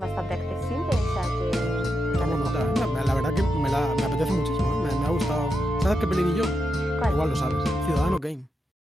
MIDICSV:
0, 0, Header, 1, 6, 480
1, 0, Start_track
1, 0, Key_signature, -2, "major"
1, 0, Tempo, 612245
1, 724, Time_signature, 4, 2, 24, 8
1, 6410, End_track
2, 0, Start_track
2, 0, Title_t, "Soft synth lead"
2, 0, Program_c, 0, 80
2, 487, Note_on_c, 0, 84, 81
2, 726, Note_on_c, 0, 86, 98
2, 738, Note_off_c, 0, 84, 0
2, 1193, Note_off_c, 0, 86, 0
2, 1198, Note_on_c, 0, 89, 94
2, 1690, Note_on_c, 0, 86, 112
2, 1702, Note_off_c, 0, 89, 0
2, 2164, Note_on_c, 0, 84, 91
2, 2175, Note_off_c, 0, 86, 0
2, 2648, Note_on_c, 0, 82, 98
2, 2660, Note_off_c, 0, 84, 0
2, 3126, Note_on_c, 0, 81, 93
2, 3138, Note_off_c, 0, 82, 0
2, 3370, Note_on_c, 0, 84, 98
2, 3382, Note_off_c, 0, 81, 0
2, 4092, Note_on_c, 0, 82, 90
2, 4104, Note_off_c, 0, 84, 0
2, 4339, Note_on_c, 0, 84, 93
2, 4351, Note_off_c, 0, 82, 0
2, 4574, Note_on_c, 0, 86, 102
2, 4586, Note_off_c, 0, 84, 0
2, 4817, Note_on_c, 0, 87, 96
2, 4828, Note_off_c, 0, 86, 0
2, 5054, Note_on_c, 0, 89, 110
2, 5066, Note_off_c, 0, 87, 0
2, 5529, Note_off_c, 0, 89, 0
2, 5533, Note_on_c, 0, 86, 115
2, 6007, Note_on_c, 0, 84, 96
2, 6019, Note_off_c, 0, 86, 0
2, 6410, Note_off_c, 0, 84, 0
2, 6410, End_track
3, 0, Start_track
3, 0, Title_t, "Ambient pad"
3, 0, Program_c, 1, 92
3, 0, Note_on_c, 1, 69, 75
3, 0, Note_on_c, 1, 75, 65
3, 0, Note_on_c, 1, 77, 69
3, 0, Note_on_c, 1, 84, 80
3, 703, Note_off_c, 1, 69, 0
3, 703, Note_off_c, 1, 75, 0
3, 703, Note_off_c, 1, 84, 0
3, 704, Note_off_c, 1, 77, 0
3, 720, Note_on_c, 1, 77, 71
3, 721, Note_on_c, 1, 74, 69
3, 722, Note_on_c, 1, 62, 85
3, 4531, Note_off_c, 1, 74, 0
3, 4562, Note_on_c, 1, 72, 78
3, 6410, Note_off_c, 1, 62, 0
3, 6410, Note_off_c, 1, 72, 0
3, 6410, Note_off_c, 1, 77, 0
3, 6410, End_track
4, 0, Start_track
4, 0, Title_t, "Twelve-string acoustic guitar"
4, 0, Program_c, 2, 25
4, 0, Note_on_c, 2, 51, 71
4, 0, Note_on_c, 2, 57, 52
4, 0, Note_on_c, 2, 65, 56
4, 5, Note_on_c, 2, 60, 49
4, 244, Note_off_c, 2, 57, 0
4, 247, Note_on_c, 2, 57, 47
4, 477, Note_off_c, 2, 60, 0
4, 487, Note_on_c, 2, 60, 46
4, 722, Note_off_c, 2, 57, 0
4, 724, Note_off_c, 2, 51, 0
4, 725, Note_on_c, 2, 57, 93
4, 773, Note_off_c, 2, 60, 0
4, 965, Note_on_c, 2, 62, 65
4, 1200, Note_off_c, 2, 65, 0
4, 1203, Note_on_c, 2, 65, 62
4, 1444, Note_off_c, 2, 57, 0
4, 1447, Note_on_c, 2, 57, 63
4, 1681, Note_off_c, 2, 65, 0
4, 1684, Note_on_c, 2, 65, 68
4, 1921, Note_off_c, 2, 57, 0
4, 1924, Note_on_c, 2, 57, 59
4, 2156, Note_off_c, 2, 62, 0
4, 2160, Note_on_c, 2, 62, 60
4, 2398, Note_off_c, 2, 57, 0
4, 2401, Note_on_c, 2, 57, 60
4, 2638, Note_off_c, 2, 57, 0
4, 2641, Note_on_c, 2, 57, 85
4, 2877, Note_off_c, 2, 62, 0
4, 2880, Note_on_c, 2, 62, 65
4, 3116, Note_off_c, 2, 65, 0
4, 3119, Note_on_c, 2, 65, 62
4, 3352, Note_off_c, 2, 57, 0
4, 3355, Note_on_c, 2, 57, 63
4, 3596, Note_off_c, 2, 65, 0
4, 3600, Note_on_c, 2, 65, 69
4, 3838, Note_off_c, 2, 57, 0
4, 3841, Note_on_c, 2, 57, 52
4, 4077, Note_off_c, 2, 62, 0
4, 4081, Note_on_c, 2, 62, 61
4, 4311, Note_off_c, 2, 57, 0
4, 4314, Note_on_c, 2, 57, 65
4, 4560, Note_off_c, 2, 57, 0
4, 4563, Note_on_c, 2, 57, 96
4, 4797, Note_off_c, 2, 62, 0
4, 4800, Note_on_c, 2, 60, 61
4, 5035, Note_off_c, 2, 65, 0
4, 5038, Note_on_c, 2, 65, 60
4, 5276, Note_off_c, 2, 57, 0
4, 5279, Note_on_c, 2, 57, 67
4, 5516, Note_off_c, 2, 65, 0
4, 5519, Note_on_c, 2, 65, 70
4, 5756, Note_off_c, 2, 57, 0
4, 5759, Note_on_c, 2, 57, 57
4, 5994, Note_off_c, 2, 60, 0
4, 6004, Note_on_c, 2, 60, 62
4, 6239, Note_off_c, 2, 57, 0
4, 6242, Note_on_c, 2, 57, 57
4, 6410, Note_off_c, 2, 57, 0
4, 6410, Note_off_c, 2, 60, 0
4, 6410, Note_off_c, 2, 65, 0
4, 6410, End_track
5, 0, Start_track
5, 0, Title_t, "Picked electric bass"
5, 0, Program_c, 3, 34
5, 5, Note_on_c, 3, 31, 71
5, 216, Note_off_c, 3, 31, 0
5, 243, Note_on_c, 3, 29, 76
5, 455, Note_off_c, 3, 29, 0
5, 480, Note_on_c, 3, 29, 82
5, 693, Note_off_c, 3, 29, 0
5, 723, Note_on_c, 3, 34, 94
5, 935, Note_off_c, 3, 34, 0
5, 962, Note_on_c, 3, 34, 99
5, 1174, Note_off_c, 3, 34, 0
5, 1206, Note_on_c, 3, 34, 94
5, 1416, Note_off_c, 3, 34, 0
5, 1442, Note_on_c, 3, 34, 93
5, 1654, Note_off_c, 3, 34, 0
5, 1681, Note_on_c, 3, 34, 109
5, 1893, Note_off_c, 3, 34, 0
5, 1926, Note_on_c, 3, 34, 106
5, 2137, Note_off_c, 3, 34, 0
5, 2163, Note_on_c, 3, 34, 95
5, 2375, Note_off_c, 3, 34, 0
5, 2404, Note_on_c, 3, 34, 90
5, 2616, Note_off_c, 3, 34, 0
5, 2644, Note_on_c, 3, 34, 98
5, 2855, Note_off_c, 3, 34, 0
5, 2880, Note_on_c, 3, 34, 93
5, 3093, Note_off_c, 3, 34, 0
5, 3119, Note_on_c, 3, 34, 97
5, 3333, Note_off_c, 3, 34, 0
5, 3358, Note_on_c, 3, 34, 108
5, 3572, Note_off_c, 3, 34, 0
5, 3600, Note_on_c, 3, 34, 99
5, 3813, Note_off_c, 3, 34, 0
5, 3841, Note_on_c, 3, 34, 101
5, 4053, Note_off_c, 3, 34, 0
5, 4083, Note_on_c, 3, 34, 92
5, 4295, Note_off_c, 3, 34, 0
5, 4324, Note_on_c, 3, 34, 99
5, 4535, Note_off_c, 3, 34, 0
5, 4563, Note_on_c, 3, 38, 101
5, 4775, Note_off_c, 3, 38, 0
5, 4797, Note_on_c, 3, 38, 95
5, 5012, Note_off_c, 3, 38, 0
5, 5043, Note_on_c, 3, 38, 99
5, 5255, Note_off_c, 3, 38, 0
5, 5278, Note_on_c, 3, 38, 96
5, 5492, Note_off_c, 3, 38, 0
5, 5520, Note_on_c, 3, 38, 106
5, 5733, Note_off_c, 3, 38, 0
5, 5759, Note_on_c, 3, 38, 97
5, 5973, Note_off_c, 3, 38, 0
5, 5995, Note_on_c, 3, 38, 86
5, 6211, Note_off_c, 3, 38, 0
5, 6243, Note_on_c, 3, 38, 92
5, 6410, Note_off_c, 3, 38, 0
5, 6410, End_track
6, 0, Start_track
6, 0, Title_t, "Drums"
6, 721, Note_on_c, 9, 43, 114
6, 721, Note_on_c, 9, 49, 102
6, 721, Note_on_c, 9, 54, 72
6, 723, Note_on_c, 9, 36, 122
6, 799, Note_off_c, 9, 43, 0
6, 799, Note_off_c, 9, 49, 0
6, 799, Note_off_c, 9, 54, 0
6, 801, Note_off_c, 9, 36, 0
6, 962, Note_on_c, 9, 54, 68
6, 1041, Note_off_c, 9, 54, 0
6, 1200, Note_on_c, 9, 38, 114
6, 1200, Note_on_c, 9, 54, 94
6, 1279, Note_off_c, 9, 38, 0
6, 1279, Note_off_c, 9, 54, 0
6, 1445, Note_on_c, 9, 54, 69
6, 1524, Note_off_c, 9, 54, 0
6, 1682, Note_on_c, 9, 36, 82
6, 1684, Note_on_c, 9, 43, 61
6, 1760, Note_off_c, 9, 36, 0
6, 1763, Note_off_c, 9, 43, 0
6, 1921, Note_on_c, 9, 54, 63
6, 2000, Note_off_c, 9, 54, 0
6, 2046, Note_on_c, 9, 43, 69
6, 2124, Note_off_c, 9, 43, 0
6, 2164, Note_on_c, 9, 38, 114
6, 2165, Note_on_c, 9, 54, 97
6, 2242, Note_off_c, 9, 38, 0
6, 2243, Note_off_c, 9, 54, 0
6, 2403, Note_on_c, 9, 43, 67
6, 2403, Note_on_c, 9, 54, 70
6, 2406, Note_on_c, 9, 36, 92
6, 2481, Note_off_c, 9, 43, 0
6, 2481, Note_off_c, 9, 54, 0
6, 2484, Note_off_c, 9, 36, 0
6, 2644, Note_on_c, 9, 36, 121
6, 2644, Note_on_c, 9, 43, 105
6, 2644, Note_on_c, 9, 54, 68
6, 2722, Note_off_c, 9, 36, 0
6, 2723, Note_off_c, 9, 43, 0
6, 2723, Note_off_c, 9, 54, 0
6, 2886, Note_on_c, 9, 54, 65
6, 2965, Note_off_c, 9, 54, 0
6, 3124, Note_on_c, 9, 38, 118
6, 3124, Note_on_c, 9, 54, 94
6, 3202, Note_off_c, 9, 38, 0
6, 3203, Note_off_c, 9, 54, 0
6, 3367, Note_on_c, 9, 54, 68
6, 3446, Note_off_c, 9, 54, 0
6, 3601, Note_on_c, 9, 36, 77
6, 3604, Note_on_c, 9, 43, 60
6, 3680, Note_off_c, 9, 36, 0
6, 3682, Note_off_c, 9, 43, 0
6, 3844, Note_on_c, 9, 54, 58
6, 3922, Note_off_c, 9, 54, 0
6, 3966, Note_on_c, 9, 43, 69
6, 4045, Note_off_c, 9, 43, 0
6, 4085, Note_on_c, 9, 38, 106
6, 4086, Note_on_c, 9, 54, 93
6, 4164, Note_off_c, 9, 38, 0
6, 4165, Note_off_c, 9, 54, 0
6, 4324, Note_on_c, 9, 43, 67
6, 4324, Note_on_c, 9, 54, 70
6, 4403, Note_off_c, 9, 43, 0
6, 4403, Note_off_c, 9, 54, 0
6, 4562, Note_on_c, 9, 43, 115
6, 4562, Note_on_c, 9, 54, 66
6, 4563, Note_on_c, 9, 36, 126
6, 4640, Note_off_c, 9, 43, 0
6, 4640, Note_off_c, 9, 54, 0
6, 4641, Note_off_c, 9, 36, 0
6, 4806, Note_on_c, 9, 54, 73
6, 4884, Note_off_c, 9, 54, 0
6, 5043, Note_on_c, 9, 38, 122
6, 5043, Note_on_c, 9, 54, 91
6, 5121, Note_off_c, 9, 38, 0
6, 5122, Note_off_c, 9, 54, 0
6, 5283, Note_on_c, 9, 54, 64
6, 5361, Note_off_c, 9, 54, 0
6, 5520, Note_on_c, 9, 36, 79
6, 5522, Note_on_c, 9, 43, 58
6, 5598, Note_off_c, 9, 36, 0
6, 5601, Note_off_c, 9, 43, 0
6, 5762, Note_on_c, 9, 54, 59
6, 5840, Note_off_c, 9, 54, 0
6, 5885, Note_on_c, 9, 43, 71
6, 5963, Note_off_c, 9, 43, 0
6, 6003, Note_on_c, 9, 38, 116
6, 6004, Note_on_c, 9, 54, 97
6, 6081, Note_off_c, 9, 38, 0
6, 6082, Note_off_c, 9, 54, 0
6, 6244, Note_on_c, 9, 36, 90
6, 6244, Note_on_c, 9, 43, 72
6, 6244, Note_on_c, 9, 54, 73
6, 6322, Note_off_c, 9, 43, 0
6, 6322, Note_off_c, 9, 54, 0
6, 6323, Note_off_c, 9, 36, 0
6, 6410, End_track
0, 0, End_of_file